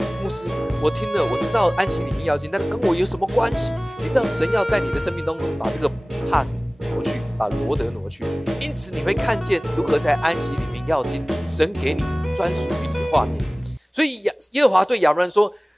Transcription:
0.00 fingered electric bass B1, tenor saxophone C#5, snare
0.25 tenor saxophone A4
0.45 fingered electric bass B1, honky-tonk piano G#4 A#4, snare, closed hi-hat
0.49 tenor saxophone C#5
0.57 honky-tonk piano C#4 E4 G#4 A#4
0.70 fingered electric bass A#1, tenor saxophone C#5, kick, snare, closed hi-hat
1.15 fingered electric bass A#1, honky-tonk piano G#4 A#4, snare, closed hi-hat
1.28 honky-tonk piano C#4 E4 G#4 A#4
1.40 fingered electric bass A#1, snare, closed hi-hat
1.86 fingered electric bass A#1, honky-tonk piano C#4 E4 G#4 A#4, kick, snare, closed hi-hat
2.11 fingered electric bass F#1, kick, snare, closed hi-hat
2.57 fingered electric bass F#1, honky-tonk piano C#4 E4 G#4 A#4, snare, closed hi-hat
2.82 fingered electric bass B1, snare, closed hi-hat
3.27 fingered electric bass B1, honky-tonk piano G#4 A#4, snare, closed hi-hat
3.39 honky-tonk piano C#4 E4 G#4 A#4
3.52 fingered electric bass A#1, tenor saxophone E4, kick, snare, closed hi-hat
3.77 tenor saxophone F#4
3.97 fingered electric bass A#1, honky-tonk piano G#4 A#4, snare, closed hi-hat
4.02 tenor saxophone A4
4.09 honky-tonk piano C#4 E4 G#4 A#4
4.22 fingered electric bass A#1, tenor saxophone A#4, snare, closed hi-hat
4.68 fingered electric bass A#1, honky-tonk piano C#4 E4 G#4 A#4, kick, snare, closed hi-hat
4.93 fingered electric bass F#1, kick, snare, closed hi-hat
5.38 fingered electric bass F#1, honky-tonk piano C#4 E4 G#4 A#4, snare, closed hi-hat
5.64 fingered electric bass B1, snare, closed hi-hat
6.09 fingered electric bass B1, honky-tonk piano G#4 A#4, snare, closed hi-hat
6.20 honky-tonk piano C#4 E4 G#4 A#4
6.34 fingered electric bass A#1, kick, snare, closed hi-hat
6.80 fingered electric bass A#1, honky-tonk piano G#4 A#4, snare, closed hi-hat
6.91 honky-tonk piano C#4 E4 G#4 A#4
7.05 fingered electric bass A#1, snare, closed hi-hat
7.50 fingered electric bass A#1, honky-tonk piano C#4 E4 G#4 C#5, kick, snare, closed hi-hat
7.75 fingered electric bass F#1, kick, snare, closed hi-hat
8.21 fingered electric bass F#1, honky-tonk piano C#4 E4 G#4 A#4, snare, closed hi-hat
8.46 fingered electric bass B1, snare, closed hi-hat
8.91 fingered electric bass B1, honky-tonk piano G#4 A#4, snare, closed hi-hat
9.03 honky-tonk piano C#4 E4 G#4 A#4
9.17 fingered electric bass A#1, tenor saxophone E4, kick, snare, closed hi-hat
9.41 tenor saxophone F#4
9.62 fingered electric bass A#1, honky-tonk piano G#4 A#4, tenor saxophone A4, snare, closed hi-hat
9.75 honky-tonk piano C#4 E4 G#4 A#4
9.87 fingered electric bass A#1, tenor saxophone F#4, snare, closed hi-hat
10.33 fingered electric bass A#1, honky-tonk piano C#4 E4 G#4 A#4, snare, closed hi-hat
10.58 fingered electric bass B1, kick, snare, closed hi-hat
11.04 fingered electric bass B1, honky-tonk piano C#4 D#4 F#4 A4, snare, closed hi-hat
11.28 fingered electric bass E2, snare, closed hi-hat
11.75 fingered electric bass E2, honky-tonk piano F#4 A4, snare, closed hi-hat
11.87 honky-tonk piano C#4 D#4 F#4 A4
11.99 fingered electric bass D#2, tenor saxophone F#4, kick, snare, closed hi-hat
12.25 tenor saxophone B4
12.45 fingered electric bass D#2, honky-tonk piano F#4 A4, snare, closed hi-hat
12.56 honky-tonk piano C#4 D#4 F#4 A4
12.69 fingered electric bass D#2, tenor saxophone C#5, snare, closed hi-hat
12.95 tenor saxophone B4
13.15 fingered electric bass D#2, honky-tonk piano C#4 D#4 F#4 A4, kick, snare, closed hi-hat
13.40 fingered electric bass B1, kick, snare, closed hi-hat

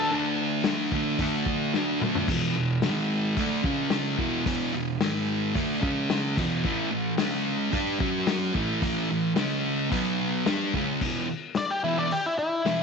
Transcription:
Already playing: distorted electric guitar A3 D4, lead electric guitar A4
0.11 distorted electric guitar D3 A3 D4
0.64 distorted electric guitar D3 A3 D4, snare, open hi-hat
0.92 distorted electric guitar D3 A3 D4, kick
1.19 distorted electric guitar D3 A3 D4, kick, open hi-hat
1.46 kick
1.74 distorted electric guitar D3 A3 D4, snare
2.01 distorted electric guitar D3 A3 D4, mid tom
2.15 floor tom
2.28 distorted electric guitar E2 B2 E3, kick, crash
2.57 distorted electric guitar E2 B2
2.82 distorted electric guitar G#2 D#3 G#3, snare, open hi-hat
3.37 distorted electric guitar D3 A3 D4, kick, open hi-hat
3.64 distorted electric guitar C#3 G#3 C#4, kick
3.90 snare, open hi-hat
4.17 distorted electric guitar E2 B2 E3, kick
4.45 distorted electric guitar E2 B2 E3, kick, open hi-hat
4.73 distorted electric guitar E2 B2
5.00 distorted electric guitar G#2 D#3 G#3, snare, open hi-hat
5.55 distorted electric guitar D3 A3 D4, kick, open hi-hat
5.81 distorted electric guitar C#3 G#3 C#4, kick
6.10 snare, open hi-hat
6.37 distorted electric guitar E2 B2 E3, kick, crash
6.64 distorted electric guitar A2 E3 A3, kick
6.91 distorted electric guitar A2 E3
7.18 distorted electric guitar C#3 G#3 C#4, snare, open hi-hat
7.72 distorted electric guitar G3 D4 G4, kick, open hi-hat
7.99 distorted electric guitar F#3 C#4 F#4, kick
8.27 snare, open hi-hat
8.54 distorted electric guitar A2 E3 A3, kick
8.82 distorted electric guitar A2 E3 A3, kick, open hi-hat
9.10 distorted electric guitar A2 E3
9.36 distorted electric guitar C#3 G#3 C#4, snare, open hi-hat
9.91 distorted electric guitar B2 F#3 B3, kick, open hi-hat
10.46 distorted electric guitar G3 D4 G4, snare, open hi-hat
10.74 distorted electric guitar C#3 G#3 C#4, kick
11.01 distorted electric guitar E2 B2 E3, kick, crash
11.55 lead electric guitar D5, snare, open hi-hat
11.70 lead electric guitar G4
11.84 distorted electric guitar E2 B2 E3, lead electric guitar E4
11.99 lead electric guitar D5
12.11 lead electric guitar G4, open hi-hat
12.26 lead electric guitar E4
12.39 lead electric guitar E4
12.65 distorted electric guitar E2 B2 E3, snare, open hi-hat

